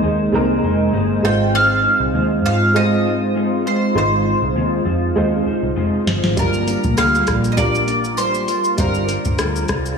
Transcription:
Already playing: G#3 A#3 C4 D#4 A#4
0.02 D#2 G#3 D#4 G#4 C5
0.32 C2 A#2 D#3 G#3 C4 D#4 G#4 A#4 C5
0.63 F1 G#3 D#4 G#4 C5
0.93 G1 G#3 D#4 G#4 C5
1.23 G#1 G#3 C4 D#4 F4 C5 G5
1.54 G#3 D#4 F4 C5 F5
1.84 D#4 F4 C5
2.00 C2
2.14 D#2 G#3 D#4 F4 C5
2.44 G#2 D#4 F4 C5 F5
2.74 G#3 D#4 F4 C5 D#5
3.05 D#4 F4 C5
3.35 G#3 D#4 F4 C5
3.65 D#4 F4 C5
3.95 G#1 G#3 D#4 F4 C5
4.26 D#4 F4 C5
4.42 C2
4.55 D#2 G#3 D#4 F4 C5
4.85 F2 D#4 F4 C5
5.16 D#2 G#3 D#4 F4 C5
5.46 D#4 F4 C5, muted picked electric bass stroke
5.63 C2
5.76 F1 G#3 D#4 F4 C5
6.06 G1 D#4 F4 C5, snare
6.23 G#1, snare
6.36 G1 G3 A#3 D4 F4 A#4, kick, closed hi-hat, tambourine, shaker
6.53 shaker
6.67 D4 F4 A#4, closed hi-hat, tambourine, shaker
6.84 A#1, kick, shaker
6.97 D2 G3 D4 F4 A#4 F5, cross-stick, closed hi-hat, tambourine, shaker
7.15 shaker
7.27 A#1 D4 F4 A#4, kick, cross-stick, closed hi-hat, tambourine, shaker
7.44 shaker
7.52 D#5
7.57 G3 D4 F4 A#4 D5, kick, closed hi-hat, shaker
7.75 shaker
7.86 D4 F4 A#4, closed hi-hat, shaker
8.04 shaker
8.17 G3 D4 F4 A#4 C5, closed hi-hat, tambourine, shaker
8.34 shaker
8.48 D4 F4 A#4, closed hi-hat, tambourine, shaker
8.64 shaker
8.77 G1 G3 D4 F4 A#4 C5, kick, closed hi-hat, shaker
8.94 shaker
9.08 D4 F4 A#4, closed hi-hat, shaker
9.25 G1, kick, shaker
9.38 D2 G3 D4 F4 A#4, cross-stick, closed hi-hat, shaker
9.56 shaker
9.68 C2 D4 F4 A#4, kick, cross-stick, closed hi-hat, shaker
9.86 shaker

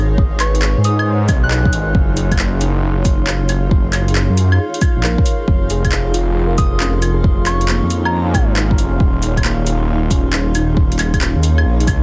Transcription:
Already playing: G#1 D#4 F4 G#4 A#4 C#5 G#5
0.18 kick
0.40 B4 C#6, clap, closed hi-hat, cabasa, claves
0.55 closed hi-hat
0.62 clap
0.78 G#2
0.84 D#6, closed hi-hat, cabasa
0.99 claves
1.28 B1 D#5, kick, closed hi-hat, cabasa, claves
1.44 F#6
1.51 clap
1.65 kick
1.73 G#1, closed hi-hat, cabasa
1.95 F#1, kick
2.17 closed hi-hat, cabasa
2.32 kick, closed hi-hat, claves
2.39 clap
2.58 F5, closed hi-hat, cabasa
3.05 kick, closed hi-hat, cabasa
3.27 clap
3.49 closed hi-hat, cabasa, claves
3.71 kick
3.93 clap, closed hi-hat, cabasa, claves
4.08 closed hi-hat
4.15 clap
4.30 F#2
4.37 closed hi-hat, cabasa
4.52 claves
4.74 closed hi-hat
4.81 kick, closed hi-hat, cabasa, claves
4.96 A#1
5.03 A#4, clap
5.18 kick
5.24 C#5, closed hi-hat, cabasa
5.48 F1 D#4, kick
5.68 G#4, closed hi-hat, cabasa
5.85 kick, closed hi-hat, claves
5.92 clap
6.14 F4, closed hi-hat, cabasa
6.34 G#4 C#5
6.47 A#4
6.58 D#6, kick, closed hi-hat, cabasa
6.80 C#4, clap
7.01 F4, closed hi-hat, cabasa, claves
7.13 G#4
7.24 kick
7.46 C#6, clap, closed hi-hat, cabasa, claves
7.61 closed hi-hat
7.68 A#3, clap
7.83 F2
7.90 closed hi-hat, cabasa
8.05 A#5, claves
8.34 G#1, kick, closed hi-hat, cabasa, claves
8.56 clap
8.71 kick
8.78 F1 C#4, closed hi-hat, cabasa
9.00 D#1, kick
9.23 closed hi-hat, cabasa
9.37 kick, closed hi-hat, claves
9.44 A#3, clap
9.67 closed hi-hat, cabasa
10.11 C#4, kick, closed hi-hat, cabasa
10.33 clap
10.55 D#4, closed hi-hat, cabasa, claves
10.77 kick
10.92 closed hi-hat
10.99 clap, closed hi-hat, cabasa, claves
11.14 kick, closed hi-hat, claves
11.21 F4, clap
11.36 D#2
11.43 closed hi-hat, cabasa
11.58 claves
11.65 A#1
11.80 closed hi-hat
11.87 C#2, kick, closed hi-hat, cabasa, claves

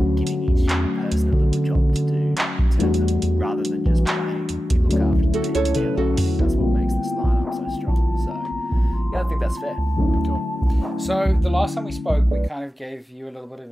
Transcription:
Already playing: D2 D3 F#3 A3 C#4 F#4
0.27 closed hi-hat
0.48 E2, kick
0.69 clap, closed hi-hat
1.12 D2, closed hi-hat
1.33 D3, kick
1.53 closed hi-hat
1.75 kick
1.96 closed hi-hat
2.37 clap, closed hi-hat
2.59 kick
2.79 E2 E3 G3 A3 D4, closed hi-hat
2.83 F#4
2.94 closed hi-hat
3.08 closed hi-hat
3.22 E2, closed hi-hat
3.65 E3, closed hi-hat
3.86 E3, kick
4.07 clap, closed hi-hat
4.49 E2, closed hi-hat
4.70 E2, kick, closed hi-hat
4.89 D2 D3 F#3 A3 C#4, closed hi-hat
4.94 D4
5.00 E4
5.13 kick
5.34 C#2 F#4 A4, closed hi-hat
5.44 closed hi-hat
5.55 C#2 A4 C#5, closed hi-hat
5.65 closed hi-hat
5.75 B1 E4 A4 B4, closed hi-hat, high tom
5.97 B1 C#4 F#4 A4
6.17 mid tom, open hi-hat
6.39 A1 B3 E4, floor tom
6.59 A#1 D3 G3 A#3 C4 G5, kick, closed hi-hat
6.63 F4
7.03 closed hi-hat
7.24 A1, kick
7.45 clap, closed hi-hat
7.67 A#1
7.87 A#1 A5, kick, closed hi-hat
8.30 A#5, closed hi-hat
8.51 A1
8.72 A1, kick, closed hi-hat
8.93 C6
9.13 A#1, clap, closed hi-hat
9.56 A5, closed hi-hat
9.78 C#2
9.96 D2 D3 F#3 A3 C#4, kick, closed hi-hat
10.01 D#4
10.07 E4
10.41 closed hi-hat
10.62 C#2, kick
10.83 clap, closed hi-hat
11.05 D2
11.25 D2, kick, closed hi-hat
11.67 closed hi-hat
11.89 B1
12.10 B1, kick, closed hi-hat
12.31 B4 D5

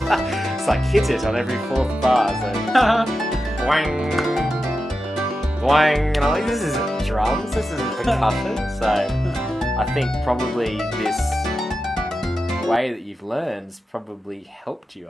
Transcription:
Already playing: C3 E3 G3 C4 E4 G4
0.06 G3 E5
0.18 G2 E4 E5
0.32 G3 G5
0.44 E3 G3 C4 E4 C5 G5
0.58 G4 E5
0.70 C2 C3 E4
0.96 E3 G3 C4 E4 G4 C5 G5
1.10 G3 C4 E4
1.23 G2 E4
1.37 G3
1.49 E3 G3 C4 E4 C5 G5
1.63 G4
1.76 D2 D3 D4
1.90 A3
2.02 F#3 A3 D4 E4 F#4 D5 F#5
2.16 A3 E4 F#4 G5
2.28 A1 A2 D4 A5
2.41 A3 F#5
2.53 F#3 A3 D4 E4 F#4 D5 E5 F#5
2.67 D4 E4 F#4 F#5
2.81 D2 D3 D4
2.95 A3
3.06 F#3 A3 D4 E4 F#4 D5 F#5
3.20 A3 A5
3.32 A1 G2 D4 B5
3.45 A3 A5
3.58 F#2 A3 D4 E4 D5 F#5 G5
3.71 D4 A5
3.85 F2 C4
3.99 A3
4.11 F3 A3 C4 F4 G4 C5 A5
4.24 C4 F4 F5
4.36 C2 E2 A3 G5
4.51 F4 F5
4.63 F2 C4 F4 G4 C5 E5 A5
4.78 A3
4.90 G2 D4 D5
5.04 G3
5.16 D3 G3 B3 G4 D5 G5
5.31 G3
5.43 D2 D3 D4
5.57 G3
5.68 D3 G3 B3 G4 D5 G5
5.82 B3 G4
5.95 G1 G2
6.21 D3 G3 B3 G4 D5 G5
6.35 A#4
6.47 D2 D3 B4
6.61 D5
6.73 D3 G3 B3 G4 D5 F5 G5
6.87 E5
6.99 G1 G2 D5
7.25 D3 G3 B3 G4 D5 G5
7.39 B3 G4
7.52 D2 D3 E5
7.77 D3 G3 B3 G4 D5 G5
7.91 B3 G4 C5
8.04 C2 C3
8.30 E3 G3 C4 E4 C5 G5
8.56 G1 G2 G5
8.82 E3 G3 C4 E4 C5 F5 G5
8.96 C4 E4 E5
9.09 C2 C3
9.35 A1 E3 G3 C4 E4 C5 G5
9.49 C4 E4
9.61 B1 B2 A5
9.87 C2 C3 C4 E4 C5 G5
10.02 F#5
10.14 D2 D3
10.39 F#3 A3 E4 F#4 D5 F#5
10.53 E4 F#4
10.66 A1 A2 D5
10.79 E5
10.91 F#3 A3 E4 F#4 D5 F#5
11.06 E4 F#4 G5
11.18 D2 D3 F#5
11.32 G5
11.44 F#3 A3 E4 F#4 D5 F#5 A5
11.59 A#5
11.70 D2 G2 A5
11.84 G5
11.96 E2 F#2 A3 E4 D5 F#5
12.11 E5
12.23 F2 F5
12.36 E5
12.49 F3 A3 C4 F4 C5 D5 A5
12.62 C4 F4 C#5

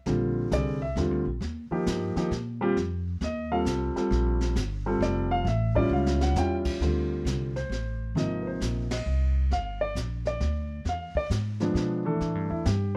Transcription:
0.06 A#1 D3 G3 C4 F4, brush sweep, snare
0.51 C2 D3 G3 C4 G#4 D5, snare, hi-hat pedal
0.82 E5
0.96 E2 D3 G3 C4 F4, snare
1.11 D2
1.25 A#1
1.41 D#2, brush sweep, snare
1.71 F3 A#3 D#4 G4, muted upright bass stroke
1.86 G2, snare, hi-hat pedal
2.16 F3 A#3 D#4 G4, muted upright bass stroke, snare
2.31 A#2, snare
2.61 G3 C4 F4 G4
2.77 F2, brush sweep, snare
3.21 D#2 D#5, snare
3.52 G3 C4 F4 A4 F5
3.65 C2, snare, hi-hat pedal
3.96 G3 C4 F4 A4, muted upright bass stroke, snare
4.11 A#1, brush sweep, snare
4.41 snare
4.56 G1, snare, hi-hat pedal
4.86 G3 C4 F4 A4
5.01 F1 D5, snare
5.31 F5
5.45 A1 E5, brush sweep, snare
5.75 G3 C#4 E4 F4 D5, kick
5.89 C#2 F5
6.06 snare
6.21 F#5, snare
6.35 E2 G3 C#4 E4 F4 G5, snare, hi-hat pedal
6.65 kick, crash
6.80 D2 D3 G3 C4 F4, brush sweep, snare
7.25 C2, snare, hi-hat pedal
7.56 C5, snare
7.69 A1, snare
8.15 G#1 C3 F3 A#3 D#4 D#5, brush sweep, snare
8.43 B4
8.47 C5
8.61 A#1, snare, hi-hat pedal
8.91 D#5, snare, ride
9.06 C2
9.51 G1 F5, brush sweep, snare
9.81 D5
9.95 A#1, snare, hi-hat pedal
10.25 D5, snare
10.40 D2, snare
10.85 E2, brush sweep, snare
10.89 F5
11.15 D5, muted upright bass stroke, kick
11.30 G#2, snare, hi-hat pedal
11.60 F3 G#3 B3 D4, snare
11.75 B2, snare
12.05 E3 A3 D4 A4
12.21 A2, brush sweep, snare
12.35 G2
12.50 E2 E4
12.65 G2 G4, snare, hi-hat pedal

